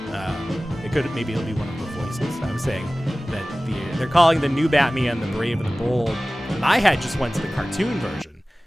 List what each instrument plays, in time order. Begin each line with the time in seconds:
0.06 picked electric bass G#1, overdriven electric guitar A2 E3, lead electric guitar E5, open hi-hat
0.28 overdriven electric guitar A2 E3 A3, lead electric guitar D5, kick, open hi-hat
0.39 picked electric bass A1
0.49 overdriven electric guitar A2 E3, lead electric guitar C5, snare, open hi-hat
0.71 picked electric bass B1, overdriven electric guitar A2 E3, lead electric guitar A4, kick, open hi-hat
0.92 picked electric bass E1, overdriven electric guitar E2 B2 E3, lead electric guitar D4, kick, open hi-hat
1.14 overdriven electric guitar E2 B2, lead electric guitar E4, open hi-hat
1.24 picked electric bass E2
1.35 overdriven electric guitar E2 B2, snare, open hi-hat
1.56 picked electric bass E1, overdriven electric guitar E2 B2 E3, kick, open hi-hat
1.78 picked electric bass D2, overdriven electric guitar E2 B2, lead electric guitar D5, open hi-hat
1.99 overdriven electric guitar E2 B2, kick, open hi-hat
2.10 picked electric bass D2
2.21 overdriven electric guitar E2 B2 E3, lead electric guitar E4, snare, open hi-hat
2.42 picked electric bass E1, overdriven electric guitar E2 B2, lead electric guitar D5, kick, open hi-hat
2.64 picked electric bass F1, overdriven electric guitar F2 C3 F3, lead electric guitar C5, kick, open hi-hat
2.86 overdriven electric guitar F2 C3, lead electric guitar E5, open hi-hat
2.96 picked electric bass D2
3.07 overdriven electric guitar F2 C3, lead electric guitar D#5, snare, open hi-hat
3.28 picked electric bass C2, overdriven electric guitar F2 C3 F3, lead electric guitar D5, kick, open hi-hat
3.49 picked electric bass D2, overdriven electric guitar F2 C3, lead electric guitar E5, open hi-hat
3.71 overdriven electric guitar F2 C3 F3, lead electric guitar D#5, kick, open hi-hat
3.82 picked electric bass F1
3.93 overdriven electric guitar F2 C3, lead electric guitar D5, snare, open hi-hat
4.14 picked electric bass B1, overdriven electric guitar F2 C3, lead electric guitar F5, kick, open hi-hat
4.35 picked electric bass E1, overdriven electric guitar E2 B2 E3, lead electric guitar D5, kick, open hi-hat
4.57 overdriven electric guitar E2 B2, lead electric guitar E5, open hi-hat
4.67 picked electric bass E2
4.78 overdriven electric guitar E2 B2, lead electric guitar D5, snare, open hi-hat
4.99 picked electric bass F1, overdriven electric guitar E2 B2 E3, lead electric guitar D6, kick, open hi-hat
5.20 picked electric bass G1, overdriven electric guitar G2 D3 F3 G3, lead electric guitar D6, snare
5.32 snare
5.42 overdriven electric guitar G2 D3
5.53 picked electric bass F1, high tom
5.64 overdriven electric guitar G2 D3 F3 G3, mid tom
5.85 picked electric bass B1, overdriven electric guitar G2 D3, floor tom
5.96 floor tom
6.06 picked electric bass C2, overdriven electric guitar C3 E3 G3 C4 E4 G4, lead electric guitar D5, kick, crash
6.28 overdriven electric guitar C3 E3 G3 C4 E4 G4, crash
6.39 picked electric bass C2
6.49 overdriven electric guitar C3 E3 G3 C4 E4 G4, lead electric guitar E5, snare, crash
6.70 picked electric bass A1, overdriven electric guitar C3 E3 G3 C4 E4 G4, lead electric guitar E5, crash
6.91 picked electric bass A1, overdriven electric guitar C3 E3 G3 C4 E4 G4, lead electric guitar G5, kick, crash
7.13 overdriven electric guitar C3 E3 G3 C4 E4 G4, kick, crash
7.24 picked electric bass G#1
7.35 overdriven electric guitar C3 E3 G3 C4 E4 G4, lead electric guitar A5, snare, crash
7.56 picked electric bass G1, overdriven electric guitar G2 D3 G3 B3 D4 G4, lead electric guitar G5, kick, crash
7.78 picked electric bass B1, overdriven electric guitar G2 D3 G3 B3 D4 G4, lead electric guitar G5, crash
7.99 overdriven electric guitar G2 D3 G3 B3 D4 G4, crash
8.12 picked electric bass D2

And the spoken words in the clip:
um, it could maybe it'll be one of the voices. I was saying that the they're calling the new Batman the Brave and the Bold, and my head just went to the cartoon version,